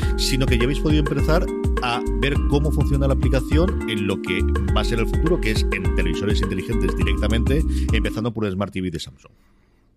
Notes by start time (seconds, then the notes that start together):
0.02 F1 G#3 F4 G4, kick, shaker
0.18 shaker
0.31 shaker
0.47 G#3 F4 G4, kick, shaker
0.60 cross-stick, shaker
0.77 shaker
0.89 G#3 F4 G4, kick, shaker
1.06 cross-stick, shaker
1.18 G1 A#3 D4 G4, kick, shaker
1.35 shaker
1.48 A#3 D4 G4, shaker
1.64 kick, shaker
1.77 cross-stick, shaker
1.93 A#3 D4 G4, shaker
2.06 G1, shaker
2.23 cross-stick, shaker
2.35 C2 C4 D4 D#4, kick, shaker
2.51 shaker
2.64 shaker
2.80 C4 D4 D#4, kick, shaker
2.94 shaker
3.10 shaker
3.22 C4 D4 D#4, kick, shaker
3.39 shaker
3.51 D2 A3 D4 F4, kick, shaker
3.68 cross-stick, shaker
3.81 A3 D4 F4, shaker
3.97 shaker
4.10 shaker
4.26 A3 D4 F4, shaker
4.39 D2, shaker
4.55 cross-stick, shaker
4.68 F1 G#3 F4 G4, kick, shaker
4.84 shaker
4.97 shaker
5.13 G#3 F4 G4, kick, shaker
5.26 cross-stick, shaker
5.43 shaker
5.55 G#3 F4 G4, kick, shaker
5.72 cross-stick, shaker
5.84 G1 A#3 D4 G4, kick, shaker
6.01 shaker
6.14 A#3 D4 G4, shaker
6.30 kick, shaker
6.43 cross-stick, shaker
6.59 shaker
6.72 G1 A#3 D4 G4, shaker
6.88 cross-stick, shaker
7.01 C2 C4 D4 D#4, kick, shaker
7.17 shaker
7.30 closed hi-hat, shaker
7.46 C4 D4 D#4, kick, shaker
7.60 shaker
7.76 shaker
7.88 C4 D4 D#4, kick, closed hi-hat, shaker
8.05 shaker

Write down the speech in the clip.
sino que ya habéis podido empezar a ver cómo funciona la aplicación en lo que va a ser el futuro, que es en televisores inteligentes directamente, empezando por el Smart TV de Samsung.